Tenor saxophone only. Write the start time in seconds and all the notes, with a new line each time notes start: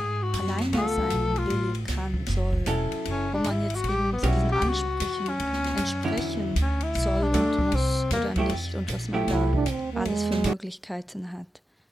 Already playing: G#4
0.22 F#4
0.77 A4
1.38 F4
3.10 C#4
3.34 D4
3.51 E4
3.76 F#4
3.88 G4
4.12 B3
4.29 E4
4.52 G4
4.68 F#4
5.29 C#4
6.62 C#4
6.83 E4
7.22 D4
7.75 C4
8.13 A#3